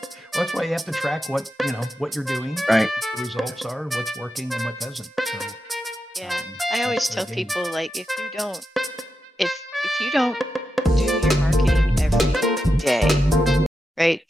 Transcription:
0.03 cross-stick, shaker
0.11 shaker
0.33 muted trumpet D5, shaker
0.48 muted trumpet D5, shaker
0.56 shaker
0.78 shaker
0.93 muted trumpet C5, shaker
1.00 muted trumpet C5, shaker
1.23 shaker
1.37 shaker
1.45 shaker
1.60 muted trumpet C5, cross-stick
1.68 shaker
1.82 cross-stick, shaker
1.90 shaker
2.12 shaker
2.27 muted trumpet C5, shaker
2.35 shaker
2.57 muted trumpet D5, shaker
2.72 shaker
2.80 shaker
3.02 muted trumpet A4, shaker
3.17 muted trumpet A4, shaker
3.24 shaker
3.39 cross-stick
3.47 shaker
3.61 cross-stick, shaker
3.69 shaker
3.91 muted trumpet D5, shaker
4.06 muted trumpet D5, shaker
4.14 shaker
4.36 shaker
4.51 muted trumpet C5, shaker
4.59 muted trumpet C5, shaker
4.81 shaker
4.96 shaker
5.03 shaker
5.18 muted trumpet C5, cross-stick
5.26 muted trumpet A#4, shaker
5.41 muted trumpet A#4, cross-stick, shaker
5.48 shaker
5.71 muted trumpet A#4, shaker
5.85 muted trumpet A#4, shaker
5.93 shaker
6.15 shaker
6.30 muted trumpet C5, shaker
6.38 shaker
6.60 muted trumpet F5, shaker
6.75 shaker
6.83 shaker
6.97 cross-stick
7.05 shaker
7.20 cross-stick, shaker
7.27 shaker
7.50 muted trumpet D5, shaker
7.64 muted trumpet D5, shaker
7.72 shaker
7.95 shaker
8.09 muted trumpet C5, shaker
8.17 muted trumpet C5, shaker
8.39 shaker
8.54 shaker
8.62 shaker
8.76 muted trumpet C5, cross-stick
8.84 shaker
8.99 cross-stick, shaker
9.43 muted trumpet C5
9.74 muted trumpet D5
10.18 muted trumpet A#4
10.33 muted trumpet A#4
10.41 cross-stick
10.55 cross-stick
10.78 cross-stick
10.86 wobble bass G1, synth stab A#3 F4 A4 C5, kick, crash, shaker
11.00 closed hi-hat
11.08 muted trumpet D5, closed hi-hat, shaker
11.23 wobble bass G1, synth stab A#3 F4 A4 C5, muted trumpet D5, closed hi-hat, shaker
11.30 snare, shaker
11.53 wobble bass G1, synth stab A#3 F4 A4 C5, closed hi-hat, shaker
11.67 synth stab A#3 F4 A4, muted trumpet C5, kick, closed hi-hat, shaker
11.75 muted trumpet C5, shaker
11.90 wobble bass D1
11.97 kick, closed hi-hat, shaker
12.12 synth stab A#3 F4 A4 D5, closed hi-hat, shaker
12.20 wobble bass G1, snare, shaker
12.35 muted trumpet C5, cross-stick, closed hi-hat
12.42 synth stab A#3 F4 A4 C5, muted trumpet A#4, closed hi-hat, shaker
12.57 muted trumpet A#4, cross-stick, closed hi-hat, shaker
12.65 wobble bass G1, shaker
12.79 closed hi-hat
12.87 muted trumpet A#4, closed hi-hat, shaker
13.02 wobble bass G1, synth stab A#3 F4 A4 D5, muted trumpet A#4, closed hi-hat, shaker
13.10 snare, shaker
13.32 wobble bass G1, synth stab A#3 F4 A4 C5, closed hi-hat, shaker
13.46 synth stab A#3 F4 A4 C5, muted trumpet C5, closed hi-hat, shaker
13.54 shaker

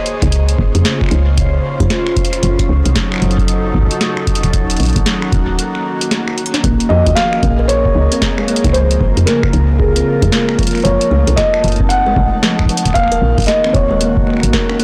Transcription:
Already playing: ambient pad A#3 G#4 C5 C#5 D#5
0.06 closed hi-hat
0.22 fm bass C#2, finger snap, kick, closed hi-hat
0.32 ambient pad C#3 C#4 F4 C5, closed hi-hat
0.49 closed hi-hat
0.59 fm bass G#1, kick
0.75 fm bass F2, closed hi-hat
0.85 snare, closed hi-hat
1.01 finger snap, kick
1.04 finger snap
1.06 finger snap
1.09 fm bass C#2, finger snap, closed hi-hat
1.38 kick, closed hi-hat
1.80 fm bass F2, kick, closed hi-hat
1.90 snare, closed hi-hat
2.07 finger snap
2.16 kick, closed hi-hat
2.25 closed hi-hat
2.33 finger snap, closed hi-hat
2.43 fm bass F#1, ambient pad F#3 D#4 A4, closed hi-hat
2.59 kick, closed hi-hat
2.69 fm bass C#2
2.85 fm bass C2, closed hi-hat
2.95 kick, snare, closed hi-hat
3.12 finger snap
3.14 finger snap
3.16 finger snap
3.18 finger snap
3.20 fm bass F#1, finger snap, closed hi-hat
3.31 closed hi-hat
3.38 kick, closed hi-hat
3.48 closed hi-hat
3.74 fm bass A1, kick
3.78 kick
3.83 kick
3.87 kick
3.91 closed hi-hat
4.01 snare, closed hi-hat
4.17 finger snap
4.27 kick, closed hi-hat
4.35 closed hi-hat
4.43 fm bass D#1, finger snap, closed hi-hat
4.53 ambient pad D#3 A#3 F#4, kick, closed hi-hat
4.70 closed hi-hat
4.77 closed hi-hat
4.80 fm bass A#1, closed hi-hat
4.83 closed hi-hat
4.85 closed hi-hat
4.89 closed hi-hat
4.93 fm bass G#1, kick, closed hi-hat
4.96 closed hi-hat
5.06 snare, closed hi-hat
5.22 finger snap
5.32 fm bass D#1, kick, closed hi-hat
5.59 closed hi-hat
5.75 finger snap
6.01 closed hi-hat
6.11 snare, closed hi-hat
6.28 finger snap
6.38 closed hi-hat
6.46 closed hi-hat
6.54 snare, closed hi-hat
6.64 fm bass A#1, kalimba A#3, ambient pad G#4 A#4 D#5, kick, closed hi-hat
6.80 closed hi-hat
6.89 fm bass F2, kalimba F3, felt piano D#5
7.06 fm bass D#2, kick, closed hi-hat
7.15 kalimba F3, felt piano F5, snare, closed hi-hat
7.33 finger snap
7.43 fm bass A#1, kalimba A#3, kick, closed hi-hat
7.59 kalimba A#4
7.68 felt piano C#5, closed hi-hat
7.85 kick
7.95 fm bass C#2
8.12 kalimba C4, closed hi-hat
8.22 kick, snare, closed hi-hat
8.38 kalimba G#3, finger snap
8.48 kalimba A#3, closed hi-hat
8.56 closed hi-hat
8.64 fm bass C#2, finger snap, kick, closed hi-hat
8.67 finger snap
8.69 finger snap
8.72 ambient pad C#3 F4, kalimba F3, felt piano C5, finger snap, closed hi-hat
8.91 closed hi-hat
9.01 fm bass G#1, kalimba F3, kick
9.17 fm bass F2, closed hi-hat
9.26 kalimba A#3, felt piano A#4, snare, closed hi-hat
9.43 kalimba A#4, finger snap, kick
9.53 fm bass C#2, closed hi-hat
9.78 felt piano G#4, kick
9.96 kalimba C4, closed hi-hat
10.22 fm bass F2, kalimba G#3, kick, closed hi-hat
10.32 kalimba A#3, snare, closed hi-hat
10.49 finger snap
10.59 kalimba F3, kick, closed hi-hat
10.63 closed hi-hat
10.67 closed hi-hat
10.71 closed hi-hat
10.75 finger snap, closed hi-hat
10.77 closed hi-hat
10.80 closed hi-hat
10.82 felt piano C#5, closed hi-hat
10.85 fm bass F#1, kalimba F3, ambient pad D#4 A5, closed hi-hat
11.01 closed hi-hat
11.11 fm bass C#2, kalimba A3
11.27 fm bass C2, kalimba A4, closed hi-hat
11.36 felt piano D#5, kick, snare, closed hi-hat
11.54 finger snap
11.64 fm bass F#1, closed hi-hat
11.68 closed hi-hat
11.72 closed hi-hat
11.76 closed hi-hat
11.80 kalimba C4, kick
11.89 felt piano F#5, closed hi-hat
12.06 kalimba G#3
12.16 fm bass A1, kalimba A3, kick
12.43 kalimba F3, snare, closed hi-hat
12.59 finger snap, kick
12.66 kalimba F3, kick, closed hi-hat
12.77 closed hi-hat
12.85 fm bass D#1, finger snap, closed hi-hat
12.88 finger snap
12.90 finger snap
12.93 felt piano F5, finger snap, kick
12.95 ambient pad D#3 A#3 F#4, kalimba A#3, finger snap, closed hi-hat
13.00 finger snap
13.04 finger snap
13.08 kalimba A#4, finger snap, closed hi-hat
13.22 fm bass A#1
13.38 fm bass G#1, kick, closed hi-hat
13.40 closed hi-hat
13.42 closed hi-hat
13.44 closed hi-hat
13.46 felt piano D#5, snare, closed hi-hat
13.48 closed hi-hat
13.64 kalimba C4, finger snap
13.73 fm bass D#1, felt piano C#5, kick, closed hi-hat
13.91 kalimba G#3
14.01 kalimba A#3, closed hi-hat
14.17 kick
14.27 kalimba A#3, finger snap
14.30 finger snap
14.34 finger snap
14.37 finger snap
14.40 fm bass G#1, finger snap, closed hi-hat
14.53 kalimba A#4, kick, snare, closed hi-hat
14.69 kalimba C#4, finger snap
14.79 kalimba A#3, closed hi-hat

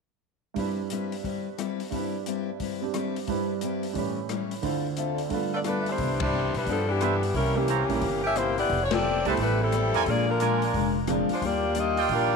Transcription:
0.54 grand piano G2 G3 D4 E4, steel-string acoustic guitar G3 C4 E4 B4, kick, open hi-hat
0.59 grand piano B4
0.90 steel-string acoustic guitar G3 C4 E4 B4, closed hi-hat
1.12 open hi-hat
1.24 steel-string acoustic guitar G3 C4 E4 B4, kick, open hi-hat
1.58 steel-string acoustic guitar G3 C4 E4 B4, cross-stick, closed hi-hat
1.80 open hi-hat
1.91 grand piano G2 G3 D4 E4, steel-string acoustic guitar G3 C4 E4 B4, kick, open hi-hat
1.96 grand piano B4
2.26 steel-string acoustic guitar G3 C4 E4 B4, closed hi-hat
2.60 steel-string acoustic guitar G3 C4 E4 B4, kick, open hi-hat
2.81 grand piano G3 C4 D4 G4
2.94 steel-string acoustic guitar G3 C4 E4 B4, cross-stick, closed hi-hat
3.16 open hi-hat
3.27 grand piano G2 G3 D4 E4 B4, steel-string acoustic guitar G3 C4 E4 B4, kick, open hi-hat
3.61 steel-string acoustic guitar G3 C4 E4 B4, closed hi-hat
3.83 open hi-hat
3.93 grand piano A2 E3 C#4, steel-string acoustic guitar A2 G3, kick, open hi-hat
3.97 steel-string acoustic guitar C#4 E4, grand piano G4 B4
4.29 steel-string acoustic guitar A2 G3 C#4 E4, cross-stick, closed hi-hat
4.51 open hi-hat
4.62 grand piano D2 D3 E4 F4 C5, steel-string acoustic guitar D3 C4 F4 A4, kick, open hi-hat
4.97 steel-string acoustic guitar D3 C4 F4 A4, grand piano E5, closed hi-hat
5.15 grand piano D5, open hi-hat
5.29 grand piano G2 D3 A3 F4, steel-string acoustic guitar G3 B3 F4 A4, kick, open hi-hat
5.34 grand piano B4
5.54 saxophone section B3 F4 A4 D5
5.64 steel-string acoustic guitar G3 B3 F4 A4, saxophone section A3 D4 F4 B4, grand piano D5, cross-stick, closed hi-hat
5.82 grand piano E5
5.86 saxophone section G3 D4 E4 C5, open hi-hat
5.98 upright bass C2, steel-string acoustic guitar C3 E3 B3 D4, kick, open hi-hat
6.20 saxophone section G3 D4 E4 C5, kick, ride
6.32 steel-string acoustic guitar C3 E3 B3 D4
6.54 upright bass B1, saxophone section G3 D4 E4 B4, open hi-hat
6.66 upright bass G2, steel-string acoustic guitar C3 E3 B3 D4, saxophone section F3 B3 D4 A4, kick, open hi-hat
6.88 saxophone section E3 B3 D4 G4
7.00 steel-string acoustic guitar C3 E3 B3 D4, trumpet section D4 B4 C5 E5, cross-stick, closed hi-hat
7.23 open hi-hat
7.34 upright bass C2, steel-string acoustic guitar C3 E3 A#3 C#4, saxophone section G3 C#4 E4 A#4, kick, open hi-hat
7.55 saxophone section E3 A#3 C#4 G4, grand piano G3 A#3 C#4 E4
7.68 steel-string acoustic guitar C3 E3 A#3 C#4, trumpet section E4 C5 C#5 A#5, closed hi-hat
7.89 upright bass A#1, grand piano G3 A#3 C#4 E4, open hi-hat
8.01 upright bass G1, steel-string acoustic guitar C3 E3 A#3 C#4, kick, open hi-hat
8.24 saxophone section C#4 G4 A#4 E5
8.35 steel-string acoustic guitar C3 E3 A#3 C#4, saxophone section A#3 E4 G4 C5, cross-stick, closed hi-hat
8.58 saxophone section B3 E4 G4 D5, open hi-hat
8.69 upright bass F1, steel-string acoustic guitar F3 B3 E4 A4, kick, open hi-hat
8.83 saxophone section C#5
8.91 saxophone section C4 G4 A4 D5, snare, ride
9.03 steel-string acoustic guitar F3 B3 E4 A4
9.25 upright bass C2, grand piano G3 A3 B3 E4, saxophone section A3 E4 G4 C5, trumpet section G4 B4 E5 A5, open hi-hat
9.37 upright bass A1, steel-string acoustic guitar F3 B3 E4 A4, saxophone section A3 E4 G4 B4, kick, open hi-hat
9.61 saxophone section G3 C4 E4 A4
9.71 steel-string acoustic guitar F3 B3 E4 A4, cross-stick, closed hi-hat
9.93 upright bass F2, trumpet section F4 A#4 D5 G#5, open hi-hat
10.05 upright bass A#1, steel-string acoustic guitar A#2 G#3 D4 F4, saxophone section F4 D5, kick, open hi-hat
10.09 saxophone section A#3 G#4
10.28 saxophone section G#3 D4 F4 A#4
10.40 steel-string acoustic guitar A#2 G#3 D4 F4, trumpet section F4 A#4 D5 G#5, closed hi-hat
10.62 open hi-hat
10.74 upright bass F1, steel-string acoustic guitar A#2 G#3 D4 F4, kick, open hi-hat
11.07 steel-string acoustic guitar A#2 G#3 D4 F4, grand piano F3 G#3 C4 D4, cross-stick, closed hi-hat
11.29 saxophone section G#3 D4 F4 C5, muted upright bass stroke, open hi-hat
11.41 upright bass D#2, steel-string acoustic guitar D#3 G3 D4 F4, kick, open hi-hat
11.45 saxophone section A#3 F4 G4 D5
11.75 steel-string acoustic guitar D#3 G3 D4 F4, saxophone section A#3 F4 G4 D#5, closed hi-hat
11.97 trumpet section F4 D5 F5 G5, open hi-hat
12.09 upright bass A#1, steel-string acoustic guitar D#3 G3 D4 F4, saxophone section G3 D4 F4 A#4, kick, open hi-hat

